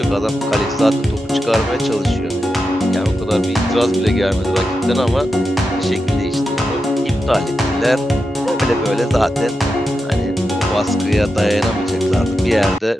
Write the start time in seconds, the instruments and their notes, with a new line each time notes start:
0.03 analog synth bass C#2, grand piano C#4 F4 G#4 F5, synth arpeggio sound C#4, kick, closed hi-hat
0.16 synth arpeggio sound F4
0.29 analog synth bass C#3, synth arpeggio sound G#4, closed hi-hat
0.41 grand piano C#4 F4 G#4 A#5, synth arpeggio sound C#5, closed hi-hat
0.54 analog synth bass C#2, synth arpeggio sound G#4, kick, clap, closed hi-hat
0.66 synth arpeggio sound F4
0.79 analog synth bass C#3, grand piano C#4 F4 G#4 F5, synth arpeggio sound C#4, closed hi-hat
0.92 synth arpeggio sound F4, closed hi-hat
1.04 analog synth bass C#2, synth arpeggio sound G#4, kick, closed hi-hat
1.17 synth arpeggio sound C#5, closed hi-hat
1.29 analog synth bass C#3, grand piano C#4 F4 G#4 F5, synth arpeggio sound G#4, closed hi-hat
1.42 synth arpeggio sound F4, closed hi-hat
1.55 analog synth bass C#2, synth arpeggio sound C#4, kick, clap, closed hi-hat
1.67 grand piano C#4 F4 G#4 F5, synth arpeggio sound F4
1.80 analog synth bass C#3, synth arpeggio sound G#4, closed hi-hat
1.92 synth arpeggio sound C#5, closed hi-hat
2.05 analog synth bass F#1, synth arpeggio sound A#3, grand piano C#4 F#4 A#4 F5, kick, closed hi-hat
2.18 synth arpeggio sound C#4
2.30 analog synth bass F#2, synth arpeggio sound F4, closed hi-hat
2.43 grand piano C#4 F#4 A#4 G#5, synth arpeggio sound F#4, closed hi-hat
2.55 analog synth bass F#1, synth arpeggio sound F4, kick, clap, closed hi-hat
2.68 synth arpeggio sound C#4
2.81 analog synth bass F#2, synth arpeggio sound A#3, grand piano C#4 F#4 A#4 F5, closed hi-hat
2.93 synth arpeggio sound C#4, closed hi-hat
3.06 analog synth bass F#1, synth arpeggio sound F4, kick, closed hi-hat
3.18 synth arpeggio sound F#4, closed hi-hat
3.31 analog synth bass F#2, grand piano C#4 F#4 A#4 F5, synth arpeggio sound F4, closed hi-hat
3.44 synth arpeggio sound C#4, closed hi-hat
3.56 analog synth bass F#1, synth arpeggio sound A#3, kick, clap, closed hi-hat
3.69 grand piano C#4 F#4 A#4 F5, synth arpeggio sound C#4
3.81 analog synth bass F#2, synth arpeggio sound F4, closed hi-hat
3.94 synth arpeggio sound F#4, closed hi-hat
4.07 analog synth bass F#1, synth arpeggio sound A#3, grand piano C#4 F#4 A#4 F5, kick, closed hi-hat
4.19 synth arpeggio sound C#4
4.32 analog synth bass F#2, synth arpeggio sound F4, kick, closed hi-hat
4.44 grand piano C#4 F#4 A#4 G#5, synth arpeggio sound F#4, closed hi-hat
4.57 analog synth bass F#1, synth arpeggio sound F4, kick, clap, closed hi-hat
4.70 synth arpeggio sound C#4
4.82 analog synth bass F#2, synth arpeggio sound A#3, grand piano C#4 F#4 A#4 F5, closed hi-hat
4.95 synth arpeggio sound C#4, closed hi-hat
5.08 analog synth bass F#1, synth arpeggio sound F4, kick, closed hi-hat
5.20 synth arpeggio sound F#4, closed hi-hat
5.33 analog synth bass F#2, grand piano C#4 F#4 A#4 F5, synth arpeggio sound F4, closed hi-hat
5.45 synth arpeggio sound C#4, closed hi-hat
5.58 analog synth bass F#1, synth arpeggio sound A#3, kick, clap, closed hi-hat
5.70 synth arpeggio sound C#4, grand piano C#4 F#4 A#4 F5
5.83 analog synth bass F#2, grand piano C#4 F#4 A#4 F5, synth arpeggio sound F4, closed hi-hat
5.96 synth arpeggio sound F#4, closed hi-hat
6.08 analog synth bass C#2, synth arpeggio sound C#4, grand piano C#4 F4 G#4 F5, kick, closed hi-hat
6.21 synth arpeggio sound F4
6.34 analog synth bass C#3, synth arpeggio sound G#4, closed hi-hat
6.46 grand piano C#4 F4 G#4 A#5, synth arpeggio sound C#5, closed hi-hat
6.59 analog synth bass C#2, synth arpeggio sound G#4, kick, clap, closed hi-hat
6.71 synth arpeggio sound F4
6.84 analog synth bass C#3, grand piano C#4 F4 G#4 F5, synth arpeggio sound C#4, closed hi-hat
6.96 synth arpeggio sound F4, closed hi-hat
7.09 analog synth bass C#2, synth arpeggio sound G#4, kick, closed hi-hat
7.22 synth arpeggio sound C#5, closed hi-hat
7.34 analog synth bass C#3, grand piano C#4 F4 G#4 F5, synth arpeggio sound G#4, closed hi-hat
7.47 synth arpeggio sound F4, closed hi-hat
7.60 analog synth bass C#2, synth arpeggio sound C#4, kick, clap, closed hi-hat
7.72 grand piano C#4 F4 G#4 F5, synth arpeggio sound F4
7.85 analog synth bass C#3, synth arpeggio sound G#4, closed hi-hat
7.97 synth arpeggio sound C#5, closed hi-hat
8.10 analog synth bass C#2, synth arpeggio sound C#4, grand piano C#4 F4 G#4 F5, kick, closed hi-hat
8.22 synth arpeggio sound F4
8.35 analog synth bass C#3, synth arpeggio sound G#4, closed hi-hat
8.48 grand piano C#4 F4 G#4 A#5, synth arpeggio sound C#5, closed hi-hat
8.60 analog synth bass C#2, synth arpeggio sound G#4, kick, clap, closed hi-hat
8.73 synth arpeggio sound F4
8.85 analog synth bass C#3, grand piano C#4 F4 G#4 F5, synth arpeggio sound C#4, closed hi-hat
8.98 synth arpeggio sound F4, closed hi-hat
9.11 analog synth bass C#2, synth arpeggio sound G#4, kick, closed hi-hat
9.23 synth arpeggio sound C#5, closed hi-hat
9.36 analog synth bass C#3, grand piano C#4 F4 G#4 F5, synth arpeggio sound G#4, closed hi-hat
9.49 synth arpeggio sound F4, closed hi-hat
9.61 analog synth bass C#2, synth arpeggio sound C#4, kick, clap, closed hi-hat
9.74 grand piano C#4 F4 G#4 F5, synth arpeggio sound F4
9.86 analog synth bass C#3, synth arpeggio sound G#4, closed hi-hat
9.99 synth arpeggio sound C#5, closed hi-hat
10.12 analog synth bass F#1, synth arpeggio sound A#3, grand piano C#4 F#4 A#4 F5, kick, closed hi-hat
10.24 synth arpeggio sound C#4
10.37 analog synth bass F#2, synth arpeggio sound F4, closed hi-hat
10.49 grand piano C#4 F#4 A#4 G#5, synth arpeggio sound F#4, closed hi-hat
10.62 analog synth bass F#1, synth arpeggio sound F4, kick, clap, closed hi-hat
10.75 synth arpeggio sound C#4
10.87 analog synth bass F#2, synth arpeggio sound A#3, grand piano C#4 F#4 A#4 F5, closed hi-hat
11.00 synth arpeggio sound C#4, closed hi-hat
11.12 analog synth bass F#1, synth arpeggio sound F4, kick, closed hi-hat
11.25 synth arpeggio sound F#4, closed hi-hat
11.38 analog synth bass F#2, grand piano C#4 F#4 A#4 F5, synth arpeggio sound F4, closed hi-hat
11.50 synth arpeggio sound C#4, closed hi-hat
11.63 analog synth bass F#1, synth arpeggio sound A#3, kick, clap, closed hi-hat
11.75 grand piano C#4 F#4 A#4 F5, synth arpeggio sound C#4
11.88 analog synth bass F#2, synth arpeggio sound F4, closed hi-hat
12.01 synth arpeggio sound F#4, closed hi-hat
12.13 analog synth bass F#1, synth arpeggio sound A#3, grand piano C#4 F#4 A#4 F5, kick, closed hi-hat
12.26 synth arpeggio sound C#4, closed hi-hat
12.38 analog synth bass F#2, synth arpeggio sound F4, kick, closed hi-hat
12.51 grand piano C#4 F#4 A#4 G#5, synth arpeggio sound F#4, closed hi-hat
12.64 analog synth bass F#1, synth arpeggio sound F4, kick, clap, closed hi-hat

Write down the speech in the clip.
yok adam kaleci zaten topu çıkarmaya çalışıyor. Yani o kadar bir itiraz bile gelmedi rakipten ama bir şekilde işte onu iptal ettiler. Öyle böyle zaten hani bu baskıya dayanamayacaklardı. Bir yerde